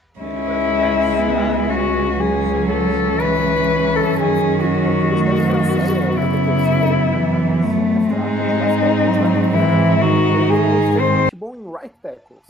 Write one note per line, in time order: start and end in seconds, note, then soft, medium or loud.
0.20 4.16 C#2 soft
0.20 2.15 G#3 soft
0.20 1.21 C#4 soft
0.20 1.71 E4 medium
1.19 1.70 B3 soft
1.69 2.19 C#4 soft
1.69 2.21 F#4 medium
2.19 3.18 F#3 soft
2.19 5.14 C#4 soft
2.19 2.70 G#4 soft
2.70 3.22 A4 medium
3.19 4.21 E3 soft
3.19 3.97 B4 medium
3.95 4.19 A4 soft
4.19 8.12 F#2 soft
4.19 6.18 D#3 soft
4.19 4.68 G#4 soft
4.69 6.17 F#4 medium
5.19 5.70 A3 soft
5.68 8.10 B3 soft
6.16 7.13 C#3 soft
6.16 7.63 E4 soft
7.14 7.65 E3 soft
7.63 8.12 A3 soft
8.10 11.29 G#2 soft
8.10 9.08 G#3 soft
8.10 10.04 C4 soft
8.10 9.54 D#4 medium
9.07 9.55 F#3 soft
9.53 10.01 E3 soft
9.53 10.03 E4 medium
10.01 10.97 D#3 soft
10.01 11.00 D#4 soft
10.01 10.51 F#4 medium
10.49 11.01 G#4 medium
10.98 11.29 D#3 soft
10.98 11.29 C4 soft
10.98 11.29 C5 medium